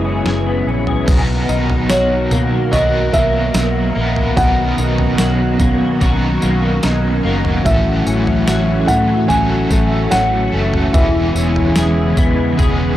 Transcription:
Already playing: fingered electric bass F#1, clean electric guitar F#2 G#4, string machine C#3 F#3 G#3 B3 E4, felt piano B4
0.05 clean electric guitar C#4
0.25 fingered electric bass F#1, clean electric guitar G#4, snare
0.46 clean electric guitar B3
0.67 fingered electric bass A#1, clean electric guitar C#4
0.87 clean electric guitar G#4, floor tom
1.06 fingered electric bass B1, overdriven electric guitar B2 F#3, string machine D#3 F#3 F#4 A#4, kick, floor tom, crash, tambourine
1.10 overdriven electric guitar B3 D#4 A#4
1.49 fingered electric bass B1, clean electric guitar D#4, tambourine
1.70 floor tom
1.89 fingered electric bass B1, clean electric guitar F#4, felt piano C#5, snare, tambourine
2.31 fingered electric bass B2, clean electric guitar A#3, floor tom, tambourine
2.72 fingered electric bass B1, overdriven electric guitar F#3 B3, clean electric guitar F#4, felt piano D#5, floor tom, tambourine
2.77 overdriven electric guitar A#4
3.13 fingered electric bass B1, clean electric guitar A#3, felt piano E5, kick, tambourine
3.54 fingered electric bass B1, snare, tambourine
3.95 fingered electric bass A#1, clean electric guitar A#3, overdriven electric guitar A#4
4.00 overdriven electric guitar B3
4.16 floor tom
4.35 fingered electric bass B1, overdriven electric guitar B2 F#3, clean electric guitar B2, string machine C#4, felt piano F#5, kick, floor tom, tambourine
4.40 overdriven electric guitar B3 D#4 A#4
4.78 fingered electric bass B1, clean electric guitar D#4, tambourine
4.98 floor tom
5.18 fingered electric bass B1, clean electric guitar F#4, snare, tambourine
5.60 fingered electric bass B2, clean electric guitar A#3, kick, floor tom, tambourine
6.00 fingered electric bass B1, overdriven electric guitar F#3 B3 D#4, clean electric guitar F#4, kick, floor tom, tambourine
6.05 overdriven electric guitar A#4
6.42 fingered electric bass B1, clean electric guitar A#3, tambourine
6.83 fingered electric bass B1, clean electric guitar D#4, snare, tambourine
7.23 fingered electric bass F#1, clean electric guitar A#3, overdriven electric guitar D#4 A#4
7.29 overdriven electric guitar B3
7.45 floor tom
7.64 fingered electric bass A1, overdriven electric guitar A2 E3 F#3, clean electric guitar A2, string machine E3 A3, felt piano E5, kick, floor tom, tambourine
7.69 overdriven electric guitar A3 C#4 A4
8.06 fingered electric bass A1, clean electric guitar C#4, tambourine
8.27 floor tom
8.47 fingered electric bass A1, clean electric guitar F#4, snare, tambourine
8.87 fingered electric bass A2, clean electric guitar A3, felt piano F#5, floor tom, tambourine
9.28 fingered electric bass A1, overdriven electric guitar F#3 A3 C#4, clean electric guitar F#4, felt piano G#5, floor tom, tambourine
9.34 overdriven electric guitar A4
9.71 fingered electric bass A1, clean electric guitar A3, kick, tambourine
10.11 fingered electric bass A1, clean electric guitar C#4, felt piano F#5, snare, tambourine
10.52 fingered electric bass F#1, clean electric guitar A3, overdriven electric guitar A3 C#4 A4
10.58 overdriven electric guitar F#3
10.74 floor tom
10.92 fingered electric bass E1, string machine C#3 G#3 B3 E4, overdriven electric guitar E3 G#3, clean electric guitar E3, felt piano E5, kick, floor tom, tambourine
10.97 overdriven electric guitar B3 C#4 G#4
11.35 fingered electric bass E1, clean electric guitar C#4, tambourine
11.56 floor tom
11.76 fingered electric bass E1, clean electric guitar G#4, snare, tambourine
12.17 fingered electric bass E2, clean electric guitar B3, kick, floor tom, tambourine
12.57 fingered electric bass E1, overdriven electric guitar G#3 B3 C#4, clean electric guitar G#4, kick, floor tom, tambourine
12.63 overdriven electric guitar G#4

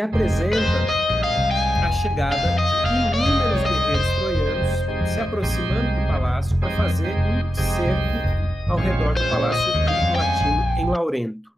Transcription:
0.13 fingered electric bass F1, tonewheel organ G#3 C4 D#4 G4
0.29 fingered electric bass F1
0.53 tonewheel organ G#3 C4 D#4 A#4, overdriven electric guitar C5
0.68 fingered electric bass F2
0.89 overdriven electric guitar D#5
0.95 muted fingered electric bass stroke
1.09 fingered electric bass A#1, tonewheel organ G3 G#3 C4 D#4
1.24 overdriven electric guitar F5
1.37 fingered electric bass C2
1.51 overdriven electric guitar G#5
1.76 fingered electric bass F1
2.17 fingered electric bass F1
2.29 tonewheel organ G#3 C4 D#4 G4, overdriven electric guitar F5
2.45 fingered electric bass F2
2.58 overdriven electric guitar D#5
2.71 tonewheel organ G#3 C4 D#4 G4
2.84 fingered electric bass F1, overdriven electric guitar F5
3.14 overdriven electric guitar D#5
3.25 fingered electric bass F1, tonewheel organ G#3 C4 D#4 G4
3.53 fingered electric bass C2
3.66 overdriven electric guitar D#5
3.92 fingered electric bass F1, overdriven electric guitar C5
4.35 fingered electric bass F1
4.46 tonewheel organ G#3 C4 D#4 G4
4.61 fingered electric bass F1
4.88 tonewheel organ G#3 C4 D#4 G4
5.01 fingered electric bass F2
5.28 muted fingered electric bass stroke
5.43 fingered electric bass A#1, tonewheel organ G#3 C4 D#4 G4
5.70 fingered electric bass C2
6.09 fingered electric bass F1
6.51 fingered electric bass F1
6.62 tonewheel organ G#3 C4 D#4 G4
6.78 fingered electric bass F2
7.04 tonewheel organ G#3 C4 D#4 G4
7.17 fingered electric bass F1
7.57 fingered electric bass F1, tonewheel organ G#3 C4 D#4 G4
7.86 fingered electric bass C2
8.24 fingered electric bass F1, tonewheel organ D#5
8.67 fingered electric bass G#1
8.77 fingered electric bass A#1, tonewheel organ G#3 C4 C#4 F4
8.94 fingered electric bass A#1
9.17 tonewheel organ G#3 C4, overdriven electric guitar C5
9.21 tonewheel organ C#4 F4
9.33 fingered electric bass A#2
9.52 overdriven electric guitar D#5
9.60 muted fingered electric bass stroke
9.74 fingered electric bass D#2, tonewheel organ G3 G#3 C4 C#4
9.88 overdriven electric guitar F5
10.02 fingered electric bass F2
10.15 overdriven electric guitar G#5
10.41 fingered electric bass A#1
10.67 overdriven electric guitar G5
10.83 fingered electric bass A#1

